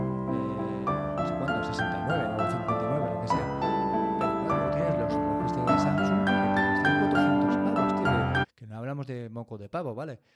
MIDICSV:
0, 0, Header, 1, 2, 480
1, 0, Start_track
1, 0, Tempo, 609756
1, 692, Time_signature, 4, 2, 24, 8
1, 3101, Tempo, 589971
1, 6771, End_track
2, 0, Start_track
2, 0, Title_t, "Grand piano"
2, 0, Program_c, 0, 0
2, 0, Control_c, 0, 64, 127
2, 0, Note_on_c, 0, 36, 72
2, 0, Note_on_c, 0, 55, 55
2, 0, Note_on_c, 0, 64, 52
2, 0, Note_on_c, 0, 72, 65
2, 0, Note_on_c, 0, 84, 94
2, 198, Note_off_c, 0, 64, 0
2, 199, Note_off_c, 0, 55, 0
2, 217, Note_on_c, 0, 64, 56
2, 220, Note_on_c, 0, 60, 58
2, 424, Note_off_c, 0, 72, 0
2, 431, Note_off_c, 0, 64, 0
2, 433, Note_off_c, 0, 60, 0
2, 451, Note_off_c, 0, 84, 0
2, 457, Note_on_c, 0, 55, 50
2, 461, Note_on_c, 0, 64, 57
2, 663, Note_off_c, 0, 36, 0
2, 669, Note_off_c, 0, 55, 0
2, 671, Note_off_c, 0, 64, 0
2, 684, Note_on_c, 0, 86, 99
2, 690, Note_on_c, 0, 74, 72
2, 692, Note_on_c, 0, 38, 72
2, 703, Control_c, 0, 64, 0
2, 822, Control_c, 0, 64, 127
2, 913, Note_off_c, 0, 74, 0
2, 926, Note_on_c, 0, 88, 93
2, 927, Note_off_c, 0, 86, 0
2, 934, Note_on_c, 0, 53, 54
2, 934, Note_on_c, 0, 76, 74
2, 938, Note_on_c, 0, 65, 58
2, 1150, Note_off_c, 0, 53, 0
2, 1152, Note_off_c, 0, 65, 0
2, 1157, Note_off_c, 0, 76, 0
2, 1164, Note_on_c, 0, 89, 105
2, 1170, Note_off_c, 0, 88, 0
2, 1172, Note_on_c, 0, 77, 75
2, 1174, Note_on_c, 0, 57, 63
2, 1175, Note_on_c, 0, 65, 64
2, 1393, Note_off_c, 0, 57, 0
2, 1393, Note_off_c, 0, 65, 0
2, 1399, Note_off_c, 0, 77, 0
2, 1406, Note_on_c, 0, 91, 102
2, 1411, Note_on_c, 0, 79, 75
2, 1412, Note_off_c, 0, 89, 0
2, 1418, Note_on_c, 0, 53, 53
2, 1420, Note_on_c, 0, 65, 50
2, 1632, Note_off_c, 0, 38, 0
2, 1637, Note_off_c, 0, 53, 0
2, 1639, Note_off_c, 0, 65, 0
2, 1641, Note_off_c, 0, 79, 0
2, 1650, Note_on_c, 0, 89, 99
2, 1655, Note_on_c, 0, 45, 64
2, 1656, Note_off_c, 0, 91, 0
2, 1657, Note_on_c, 0, 77, 80
2, 1879, Note_on_c, 0, 88, 100
2, 1883, Note_off_c, 0, 77, 0
2, 1886, Note_on_c, 0, 53, 60
2, 1889, Note_on_c, 0, 76, 81
2, 1894, Note_on_c, 0, 65, 63
2, 1896, Note_off_c, 0, 89, 0
2, 2042, Note_off_c, 0, 45, 0
2, 2107, Note_off_c, 0, 53, 0
2, 2111, Note_off_c, 0, 65, 0
2, 2113, Note_on_c, 0, 86, 99
2, 2116, Note_off_c, 0, 76, 0
2, 2121, Note_on_c, 0, 57, 58
2, 2125, Note_on_c, 0, 65, 55
2, 2126, Note_on_c, 0, 74, 68
2, 2128, Note_off_c, 0, 88, 0
2, 2345, Note_off_c, 0, 57, 0
2, 2347, Note_off_c, 0, 65, 0
2, 2366, Note_on_c, 0, 53, 50
2, 2373, Note_on_c, 0, 65, 65
2, 2584, Note_off_c, 0, 74, 0
2, 2591, Note_off_c, 0, 53, 0
2, 2595, Note_off_c, 0, 65, 0
2, 2600, Note_on_c, 0, 83, 106
2, 2607, Note_on_c, 0, 71, 70
2, 2609, Note_off_c, 0, 86, 0
2, 2611, Note_on_c, 0, 37, 77
2, 2636, Control_c, 0, 64, 0
2, 2774, Control_c, 0, 64, 127
2, 2839, Note_off_c, 0, 71, 0
2, 2846, Note_on_c, 0, 81, 92
2, 2853, Note_off_c, 0, 83, 0
2, 2853, Note_on_c, 0, 55, 57
2, 2857, Note_on_c, 0, 69, 59
2, 2859, Note_on_c, 0, 64, 65
2, 3071, Note_off_c, 0, 55, 0
2, 3074, Note_off_c, 0, 64, 0
2, 3095, Note_on_c, 0, 57, 71
2, 3097, Note_on_c, 0, 64, 74
2, 3303, Note_off_c, 0, 69, 0
2, 3312, Note_off_c, 0, 57, 0
2, 3314, Note_off_c, 0, 64, 0
2, 3321, Note_on_c, 0, 88, 115
2, 3330, Note_off_c, 0, 81, 0
2, 3335, Note_on_c, 0, 55, 58
2, 3336, Note_on_c, 0, 76, 74
2, 3337, Note_on_c, 0, 64, 65
2, 3541, Note_off_c, 0, 37, 0
2, 3550, Note_off_c, 0, 55, 0
2, 3552, Note_off_c, 0, 64, 0
2, 3554, Note_on_c, 0, 86, 107
2, 3558, Note_off_c, 0, 76, 0
2, 3561, Note_on_c, 0, 74, 76
2, 3562, Note_on_c, 0, 38, 84
2, 3567, Note_off_c, 0, 88, 0
2, 3591, Control_c, 0, 64, 0
2, 3724, Control_c, 0, 64, 127
2, 3799, Note_on_c, 0, 53, 59
2, 3800, Note_on_c, 0, 62, 73
2, 4022, Note_off_c, 0, 53, 0
2, 4023, Note_off_c, 0, 62, 0
2, 4042, Note_on_c, 0, 57, 61
2, 4048, Note_on_c, 0, 62, 73
2, 4254, Note_off_c, 0, 74, 0
2, 4263, Note_off_c, 0, 57, 0
2, 4267, Note_off_c, 0, 62, 0
2, 4283, Note_off_c, 0, 86, 0
2, 4285, Note_on_c, 0, 53, 61
2, 4289, Note_on_c, 0, 62, 66
2, 4495, Note_off_c, 0, 38, 0
2, 4503, Note_off_c, 0, 53, 0
2, 4505, Note_off_c, 0, 62, 0
2, 4513, Note_on_c, 0, 88, 127
2, 4518, Note_on_c, 0, 31, 82
2, 4523, Note_on_c, 0, 76, 99
2, 4525, Note_on_c, 0, 43, 83
2, 4545, Control_c, 0, 64, 0
2, 4687, Control_c, 0, 64, 127
2, 4748, Note_off_c, 0, 76, 0
2, 4759, Note_off_c, 0, 88, 0
2, 4759, Note_on_c, 0, 89, 104
2, 4769, Note_on_c, 0, 55, 62
2, 4771, Note_on_c, 0, 77, 71
2, 4773, Note_on_c, 0, 62, 64
2, 4984, Note_off_c, 0, 55, 0
2, 4986, Note_off_c, 0, 62, 0
2, 4992, Note_off_c, 0, 77, 0
2, 4996, Note_on_c, 0, 91, 122
2, 5003, Note_off_c, 0, 89, 0
2, 5003, Note_on_c, 0, 59, 77
2, 5007, Note_on_c, 0, 79, 95
2, 5009, Note_on_c, 0, 62, 81
2, 5220, Note_off_c, 0, 59, 0
2, 5223, Note_off_c, 0, 62, 0
2, 5229, Note_off_c, 0, 79, 0
2, 5239, Note_on_c, 0, 93, 118
2, 5240, Note_off_c, 0, 91, 0
2, 5251, Note_on_c, 0, 55, 65
2, 5252, Note_on_c, 0, 81, 78
2, 5253, Note_on_c, 0, 62, 75
2, 5449, Note_off_c, 0, 31, 0
2, 5453, Note_off_c, 0, 43, 0
2, 5463, Note_off_c, 0, 55, 0
2, 5465, Note_off_c, 0, 62, 0
2, 5467, Note_on_c, 0, 91, 127
2, 5471, Note_off_c, 0, 81, 0
2, 5475, Note_on_c, 0, 79, 98
2, 5477, Note_on_c, 0, 50, 80
2, 5481, Note_off_c, 0, 93, 0
2, 5704, Note_off_c, 0, 79, 0
2, 5714, Note_on_c, 0, 89, 118
2, 5717, Note_off_c, 0, 91, 0
2, 5723, Note_on_c, 0, 55, 67
2, 5725, Note_on_c, 0, 77, 90
2, 5728, Note_on_c, 0, 62, 76
2, 5868, Note_off_c, 0, 50, 0
2, 5943, Note_off_c, 0, 55, 0
2, 5947, Note_off_c, 0, 62, 0
2, 5978, Note_on_c, 0, 59, 67
2, 5981, Note_on_c, 0, 62, 74
2, 6180, Note_off_c, 0, 77, 0
2, 6193, Note_off_c, 0, 59, 0
2, 6195, Note_off_c, 0, 62, 0
2, 6207, Note_off_c, 0, 89, 0
2, 6210, Note_on_c, 0, 88, 108
2, 6219, Note_on_c, 0, 55, 64
2, 6221, Note_on_c, 0, 76, 84
2, 6224, Note_on_c, 0, 62, 68
2, 6434, Note_off_c, 0, 55, 0
2, 6437, Note_off_c, 0, 62, 0
2, 6442, Note_off_c, 0, 76, 0
2, 6447, Note_on_c, 0, 89, 119
2, 6449, Note_on_c, 0, 29, 80
2, 6453, Note_off_c, 0, 88, 0
2, 6454, Note_on_c, 0, 77, 84
2, 6455, Note_on_c, 0, 41, 85
2, 6467, Control_c, 0, 64, 0
2, 6598, Control_c, 0, 64, 127
2, 6680, Note_off_c, 0, 77, 0
2, 6687, Note_on_c, 0, 91, 117
2, 6694, Note_off_c, 0, 89, 0
2, 6698, Note_on_c, 0, 55, 65
2, 6700, Note_on_c, 0, 62, 68
2, 6700, Note_on_c, 0, 79, 94
2, 6771, Note_off_c, 0, 29, 0
2, 6771, Note_off_c, 0, 41, 0
2, 6771, Note_off_c, 0, 55, 0
2, 6771, Note_off_c, 0, 62, 0
2, 6771, Note_off_c, 0, 79, 0
2, 6771, Note_off_c, 0, 91, 0
2, 6771, End_track
0, 0, End_of_file